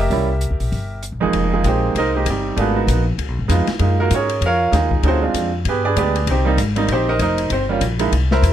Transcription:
Already playing: E5
0.00 G4 A#4
0.10 C2 G3 A#3 C#4 E4, kick, open hi-hat
0.41 closed hi-hat
0.51 C#2
0.60 A#1, open hi-hat
0.72 G1, kick, open hi-hat
1.03 closed hi-hat
1.12 A#1
1.20 G1 F2 G#3 A#3 D#4 G#4
1.33 F1, kick, ride
1.53 G#3 D#4 F4 G#4
1.64 A#1 G#3 A#3 C4 D#4 G4 C5 G5, kick, hi-hat pedal, ride
1.68 G#4
1.95 C2 D#4 A#4 C5 D#5, kick, ride
2.15 G#3 A#3 D#4 G4
2.26 G1 G3, kick, hi-hat pedal, ride
2.30 C4 D#4 G4
2.56 G#1 A3 A#3 D4 F4 F#4 B4, kick, ride
2.61 B3 G#4
2.74 A#3 B3 D#4 F#4
2.87 A#1, kick, hi-hat pedal, ride
3.18 C#2, kick, ride
3.28 B1
3.39 G#1
3.48 F2 G#3 B3 D#4 F4, kick, hi-hat pedal, ride
3.67 muted upright bass stroke, snare, ride
3.79 F#2 G#3 A#3 D#4 F4, kick, ride
4.00 A#3 F4 F#4 A#4
4.11 G#2 C#5, kick, hi-hat pedal, ride
4.15 C#4 G#4 A#4
4.29 ride
4.41 F2, kick, ride
4.46 F4 A#4 C#5 F5
4.72 D#2 G#3 A#3 D#4 F4, kick, snare, hi-hat pedal, ride
4.76 G#3 D#4 G#4
4.91 kick
5.03 D2 A3 C#4 D#4 F#4, kick, ride
5.08 C4 F4 G#4 C5
5.22 G#3 C4 D4 F4
5.34 F2, kick, hi-hat pedal, ride
5.65 G2 G4 G#4 B4, kick, ride
5.69 B3
5.85 D4 G#4 B4 D5
5.96 D2 G#3 B3 D4 G4 G#4 B4 D5, kick, hi-hat pedal, ride
6.15 ride
6.27 C2 D#4 C5, kick, ride
6.31 C4 G4
6.45 G3 A#3 C4 D#4
6.57 G#1, kick, hi-hat pedal, ride
6.76 G3 A#3 C4 D#4, ride
6.88 A#1 C5, kick, ride
6.93 C4 D#4 G4
7.09 D#4 A#4 C5 D#5
7.19 F1 D#4 A#4 C5 D#5, kick, hi-hat pedal, ride
7.38 ride
7.50 G1 C4 C5, kick, ride
7.69 G3 A#3 C#4 F4
7.81 A#1, kick, hi-hat pedal, ride
7.99 G#3 A#3 D#4 E4, ride
8.12 C2, kick, ride
8.31 E4 A#4 C5 E5, snare
8.42 E2, kick, hi-hat pedal, ride

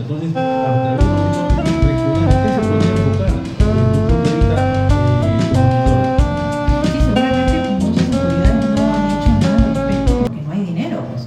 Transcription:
0.35 C4
0.98 G1 F3 A3 C4 D4 E4, kick, hi-hat pedal, ride
1.17 ride
1.33 hi-hat pedal
1.50 D2, kick, ride
1.58 E4 F4
1.65 snare, hi-hat pedal, ride
1.82 C2, kick, ride
1.97 hi-hat pedal
2.14 G1, ride
2.26 C4, kick
2.31 hi-hat pedal, ride
2.48 ride
2.59 G2 F3 A3 C4, hi-hat pedal
2.63 G4
2.80 snare, ride
2.93 G1, hi-hat pedal, ride
3.13 ride
3.27 F1 F3 A3 C4 E4, kick, hi-hat pedal
3.44 muted fingered electric bass stroke, ride
3.58 G1 F3 A3 C4 F4 A4, kick, hi-hat pedal, ride
3.78 ride
3.93 hi-hat pedal
4.09 F1 A#3, kick, ride
4.25 snare, hi-hat pedal, ride
4.41 G1, kick, ride
4.56 C4, hi-hat pedal
4.72 G1, ride
4.89 D4, kick, hi-hat pedal, ride
5.07 ride
5.20 G1 F3 A3 C4 E4, hi-hat pedal
5.39 snare, ride
5.51 G1 C4, hi-hat pedal, ride
5.71 ride
5.83 G2 F3 A3 C4 G4, kick, hi-hat pedal
6.04 ride
6.17 F1 D#3 G3 A#3 D4, kick, hi-hat pedal, ride
6.37 snare, ride
6.51 hi-hat pedal
6.67 C2, kick, ride
6.82 D#4, snare, hi-hat pedal, ride
6.99 A#1, kick, ride
7.16 C4, hi-hat pedal
7.31 F1, snare, ride
7.48 kick, hi-hat pedal, ride
7.64 ride
7.79 F2 D#3 G3 A#3 D#4, hi-hat pedal
7.96 snare, ride
8.11 F1 C#4, hi-hat pedal, ride
8.30 ride
8.43 A1 D3 F#3 G3 B3, kick, hi-hat pedal
8.60 muted fingered electric bass stroke, ride
8.76 A1 D4, hi-hat pedal, ride
8.94 snare, ride
9.09 hi-hat pedal
9.26 G1, kick, ride
9.41 C#4, snare, hi-hat pedal, ride
9.58 A1, kick, ride
9.74 C#4, hi-hat pedal
9.90 A1, snare, ride
10.06 B3, kick, hi-hat pedal, ride

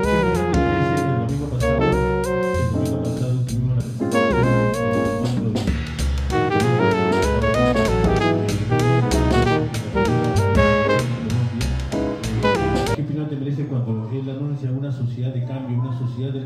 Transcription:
0.03 C#2 G#3 B4, kick, open hi-hat
0.23 F#3 A#4
0.33 F2 F3 G#4, closed hi-hat
0.53 C#3 G#3 A#3 C#4 F4, kick, ride
0.66 F#2
0.97 closed hi-hat
1.28 C#2, kick, open hi-hat
1.59 C#2 A#3 C#5, closed hi-hat
1.78 F3 F#3 A#3 C4 D#4 A4
1.91 C2 F#3 A#4, kick, open hi-hat
2.23 F#3 C5, closed hi-hat
2.42 muted upright bass stroke, open hi-hat
2.53 F2, kick, open hi-hat
2.73 A3 C4 C#4 D#4
2.85 closed hi-hat
3.04 open hi-hat
3.16 A#1, kick, open hi-hat
3.47 A1, closed hi-hat
3.80 F1, kick, open hi-hat
4.00 G#3 C4 C#4 F4
4.11 A#3 C#5, closed hi-hat
4.30 F#3 A#4, kick, open hi-hat
4.42 A#1 G#3 C4 C#4 F4 C5, kick, open hi-hat
4.73 A#3 C#5, closed hi-hat
4.93 G#3 C4 C#4 F4, open hi-hat
5.04 F1, kick, open hi-hat
5.24 snare
5.37 high tom
5.55 snare
5.67 D#2, kick, crash
5.86 ride
5.98 C#2, kick, hi-hat pedal, ride
6.17 ride
6.30 F2 D#3 F#4, kick, ride
6.50 D#3 G4
6.60 G#2 F3 G#4, kick, hi-hat pedal, ride
6.79 F#3 A3 C#4 E4 G#4 A#4
6.91 F#2 F#3 A4, kick, ride
7.11 F#3 A#4, snare
7.22 C#2 G#3 B4, kick, hi-hat pedal, ride
7.41 A3 C#5, ride
7.54 B1 B3 D#5, kick, ride
7.64 snare
7.75 A3 C#5, snare
7.85 A1 F#3 A4, kick, hi-hat pedal, ride
8.04 F#3 B3 D#4 E4 G#4, kick, ride
8.08 D#3 G4
8.16 G#1, kick, ride
8.20 E3 G#4
8.48 A#1, kick, hi-hat pedal, ride
8.69 D#3 G4
8.79 B1 G#4, kick, ride
8.84 E3
9.02 G#2 B3
9.10 C#2 F#3 B3 D#4 E4 G#4, kick, hi-hat pedal, ride
9.15 B2
9.30 D#3 F#4, snare, ride
9.42 D#2 G4, kick, ride
9.48 D#3
9.74 E2, kick, hi-hat pedal, ride
9.93 G3 A#4, kick
10.05 F2 D#3 G4, kick, ride
10.24 ride
10.34 G2 G3, hi-hat pedal
10.39 A#4
10.55 G#3 C#5, kick, crash
10.66 G#2
10.84 G#3 C4 D#4 G4 A#4
10.89 C5
10.98 D#2, kick, hi-hat pedal, ride
11.30 G2, kick, ride
11.61 C2, kick, hi-hat pedal, ride
11.79 ride
11.91 C#2 G#3 C#4 D#4 E4 B4, kick, ride
12.23 A#1, kick, hi-hat pedal, ride
12.42 G#3 B4, ride
12.54 C2 E3 G4, kick, ride
12.74 snare
12.86 A1 G3 A#4, kick, hi-hat pedal, ride

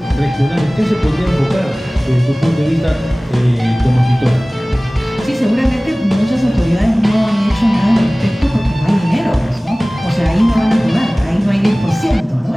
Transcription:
Already playing: G5
0.10 A1, kick, open hi-hat
0.34 C2, open hi-hat
0.57 E5, snare, open hi-hat
0.80 A1 A4, open hi-hat
1.03 C2 G4, kick, open hi-hat
1.26 A4, kick, open hi-hat
1.50 A1 C5, snare, open hi-hat
1.73 D2 C#5, open hi-hat
1.96 A1, kick, open hi-hat
2.19 muted picked electric bass stroke, open hi-hat
2.31 snare
2.43 G1, snare, open hi-hat
2.65 C2, open hi-hat
2.77 snare
2.87 A1, kick, open hi-hat
3.11 A1, kick, open hi-hat
3.33 C2, snare, open hi-hat
3.56 A1, open hi-hat
3.60 G5
3.79 A1, kick, open hi-hat
4.03 C2, open hi-hat
4.26 E5, snare, open hi-hat
4.49 A1 A4, open hi-hat
4.73 C2 G4, kick, open hi-hat
4.96 A1 A4, kick, open hi-hat
5.18 snare, open hi-hat
5.22 C5
5.42 C#5, open hi-hat
5.65 A1, kick, open hi-hat
5.88 muted picked electric bass stroke, open hi-hat
6.10 G1, snare, open hi-hat
6.35 C2, open hi-hat
6.47 snare
6.58 A1, kick, open hi-hat
6.81 A1, kick, open hi-hat
7.04 C2 A5 C#6, snare, open hi-hat
7.27 A1 A5 C#6, open hi-hat
7.50 A1 G5 B5, kick, open hi-hat
7.73 C2 G5 B5, open hi-hat
7.96 C#5 A5, snare, open hi-hat
8.19 A1 C#5 A5, open hi-hat
8.32 snare
8.42 C2 A5, kick, open hi-hat
8.65 kick, open hi-hat
8.88 A1, snare, open hi-hat
9.11 D2, open hi-hat
9.34 A1, kick, open hi-hat
9.57 muted picked electric bass stroke, open hi-hat
9.68 A5
9.80 G1 C6, snare, open hi-hat
9.98 G5
10.03 C2, open hi-hat
10.09 C5
10.15 snare
10.26 A1 A5, kick, open hi-hat
10.40 C6
10.49 A1, kick, open hi-hat
10.58 G5
10.71 C2 C5, snare, open hi-hat
10.88 C#5
10.94 A1, open hi-hat
11.17 A1, kick, open hi-hat
11.41 C2, open hi-hat
11.53 snare
11.64 A5, snare, open hi-hat
11.88 A1 G5, open hi-hat
12.11 C2 G5, kick, snare

